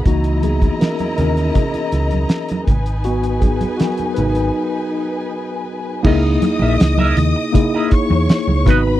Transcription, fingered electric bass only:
\new Staff \with { instrumentName = "Fingered electric bass" } { \clef bass \time 4/4 \key cis \dorian \tempo 4 = 80 cis,4 r8 dis,8 r8 cis,8 r8 gis,,8~ | gis,,4 r8 gis,,8 r2 | cis,8 r16 ais,,16 cis,8 dis,16 r4 e,16 r16 cis,16 gis,,8 | }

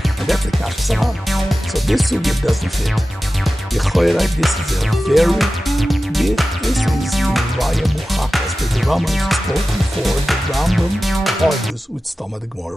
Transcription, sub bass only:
\new Staff \with { instrumentName = "Sub bass" } { \clef bass \time 4/4 \key g \minor \tempo 4 = 123 r8 g,,8 r8 g,,8 r8 g,,8 r8 g,,8 | r8 g,,8 r8 g,,8 r8 g,,8 r8 g,,8 | r8 g,,8 r8 g,,8 r8 g,,8 r8 g,,8 | r8 g,,8 r8 g,,8 r8 g,,8 r8 g,,8 |
r8 g,,8 r8 g,,8 r8 g,,8 r8 g,,8 | r8 g,,8 r8 g,,8 r8 f,,8 r4 | }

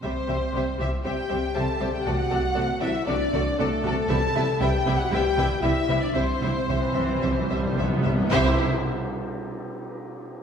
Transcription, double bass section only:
\new Staff \with { instrumentName = "Double bass section" } { \clef bass \time 4/4 \key c \lydian \tempo 4 = 117 c,8 c,8 c,8 c,8 c,8 c,8 c,8 c,8 | c,8 c,8 c,8 c,8 c,8 c,8 c,8 c,8 | c,8 c,8 c,8 c,8 c,8 c,8 c,8 c,8 | c,8 c,8 c,8 c,8 c,8 c,8 c,8 c,8 |
c,8 r2. r8 | }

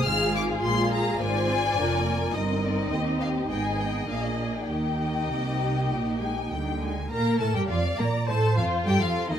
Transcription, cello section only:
\new Staff \with { instrumentName = "Cello section" } { \clef bass \time 4/4 \key ees \major \tempo 4 = 103 << { r1 | r1 | r2 r8 aes8 g8 aes8 | \key bes \major bes8 a16 g16 f8 bes8 a8 f8 g16 f8 ees16 | } \\ { aes,4 bes,4 aes,4 f,4 | g,4 ees,4 aes,4 bes,4 | ees4 c4 bes,8 r8 d4 | r1 | } >> }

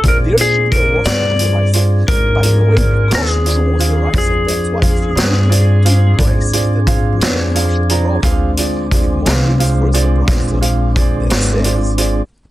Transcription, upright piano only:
\new Staff \with { instrumentName = "Upright piano" } { \time 12/8 \key bes \mixolydian \tempo 4. = 59 <f' aes' c'' d''>8 <f' aes' c'' d''>8 <f' aes' c'' d''>8 <f' aes' c'' d''>8 <f' aes' c'' d''>8 <f' aes' c'' d''>8 <f' aes' c'' d''>8 <f' aes' c'' d''>8 <f' aes' c'' d''>8 <f' aes' c'' d''>8 <f' aes' c'' d''>8 <f' aes' c'' f''>8 | <f' aes' c'' d''>8 <f' aes' c'' d''>8 <f' aes' c'' f''>8 <f' aes' c'' d''>8 <f' aes' c'' d''>8 <f' aes' c'' f''>8 <f' aes' c'' d''>8 <f' aes' c'' d''>8 <f' aes' c'' f''>8 <f' aes' c'' d''>8 <f' aes' c'' d'' f''>8 <f' aes' c'' d'' bes''>8 | <f' aes' c'' f''>8 <f' aes' c'' d''>8 <f' aes' c'' d''>8 <f' aes' c'' f''>8 <f' aes' c'' f''>8 <f' aes' c'' d''>8 <f' aes' c'' d''>8 <f' aes' c'' f''>8 <f' aes' c'' d''>8 <f' aes' c'' d''>8 <f' aes' c'' d''>8 <f' aes' c'' d''>8 | }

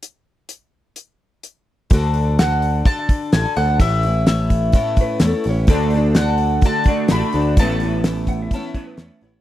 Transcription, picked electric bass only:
\new Staff \with { instrumentName = "Picked electric bass" } { \clef bass \time 4/4 \key d \lydian \tempo 4 = 127 r1 | d,2 r4 a,,16 r16 d,8 | a,,2 r4 e,16 r16 a,,8 | d,2 r4 a,,16 r16 d,8 |
a,,2 r4 e,16 r16 a,,8 | }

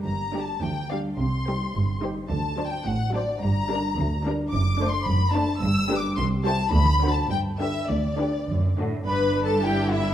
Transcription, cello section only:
\new Staff \with { instrumentName = "Cello section" } { \clef bass \time 2/4 \key g \minor \tempo 4 = 107 g,4 d,4 | c4 g,4 | d4 a,4 | g,4 d,4 |
\key g \major fis,4 fis,4 | g,4 c,4 | d,4 g,4 | d,4 fis,8 a,8 |
g,2 | }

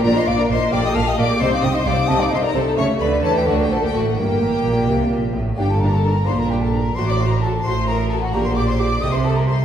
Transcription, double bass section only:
\new Staff \with { instrumentName = "Double bass section" } { \clef bass \time 6/8 \key g \minor \tempo 4. = 87 bes,,8 bes,,8 bes,,8 bes,,8 bes,,8 bes,,8 | c,8 c,8 c,8 c,8 c,8 c,8 | cis,8 d,8 e,8 d,8 bes,,8 a,,8 | g,,8 a,,8 bes,,8 c,8 bes,,8 a,,8 |
g,,4. bes,,4. | a,,4. a,,4. | bes,,4. c,4. | }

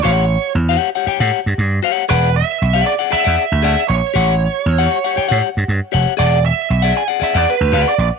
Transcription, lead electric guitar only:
\new Staff \with { instrumentName = "Lead electric guitar" } { \time 4/4 \key a \major \tempo 4 = 117 cis''4 r2. | b'8 e''4 d''8 e''4. cis''8~ | cis''2~ cis''8 r4. | d''8 e''4 gis''8 e''16 d''16 b'8. d''16 d''8 | }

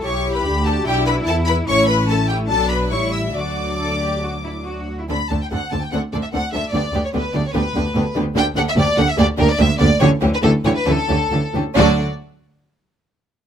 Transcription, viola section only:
\new Staff \with { instrumentName = "Viola section" } { \time 4/4 \key d \major \tempo 4 = 144 << { g'4 g'8 fis'4. e'4 | e'4 e'4 d'4 e'4 | d'2.~ d'8 r8 | c'8 c'8 c'8 c'8 c'8 c'8 c'8 c'8 |
b8 b8 b8 b8 b8 b8 b8 b8 | bes8 bes8 bes8 bes8 bes8 bes8 bes8 bes8 | a8 a8 a8 a8 a8 a8 a8 a8 | a8 r2. r8 | } \\ { e'4 d'4 d'4 e'4 | a4 a4 fis4 g4 | fis2.~ fis8 r8 | d8 d8 d8 d8 d8 d8 d8 d8 |
d8 d8 d8 d8 d8 d8 d8 d8 | d8 d8 d8 d8 d8 d8 d8 d8 | e8 e8 e8 e8 e8 e8 e8 e8 | fis8 r2. r8 | } >> }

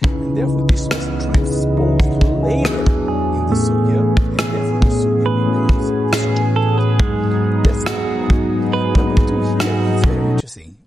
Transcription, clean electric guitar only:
\new Staff \with { instrumentName = "Clean electric guitar" } { \time 4/4 \key cis \minor \tempo 4 = 69 cis4 b4 dis'4 e8 gis'8 | a4 gis'4 b'4 gis'8 a'16 b'16 | gis4 fis'4 b'4 fis'8 b,8 | }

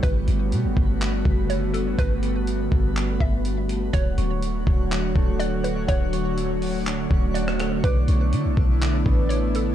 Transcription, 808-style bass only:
\new Staff \with { instrumentName = "808-style bass" } { \clef bass \time 4/4 \key d \major \tempo 4 = 123 g,,8 g,,8 b,16 g,,16 g,,4 fis,,4. | g,,4. g,,4 g,,4. | d,,8 d,,4 d,,4 d,,4. | d,,2~ d,,8 d,,4. |
b,,8 b,,8 d16 b,,16 b,,4 a,,4. | }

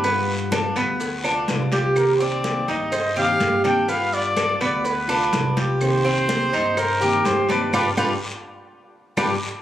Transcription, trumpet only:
\new Staff \with { instrumentName = "Trumpet" } { \time 4/4 \key c \minor \tempo 4 = 125 b'8 r2. r8 | bes'8 d''4 ees''4 f''4 g''8 | f''8 d''4 d''8 b'4. r8 | c''2 bes'4 c''8 b'8 |
b'8 b'8 r2 b'8 r8 | }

